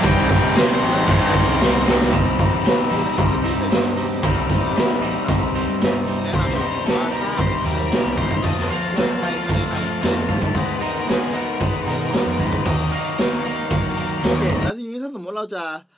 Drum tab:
CC |x---x---x-------|----------------|----------------|----------------|
HH |----------------|o-o-o-o-o-o-o-o-|o-o-o-o-o-o-o-o-|o-o-o-o-o-o-o-o-|
SD |----o-------o-oo|----o-------o---|----oo------o---|-o--o-------o---|
BD |o-o-----o-o-----|o-o-----o-------|o-o-----o-------|o-------o-----oo|

CC |----------------|----------------|----------------|
HH |o-o-o-o-o-o-o-o-|o-o-o-o-o-o-o-o-|o-o-o-o-o-o-o-o-|
SD |-o--o-------o---|----o-------o---|----o-------o---|
BD |o-------o-----oo|o-------o-----oo|o-------o-----oo|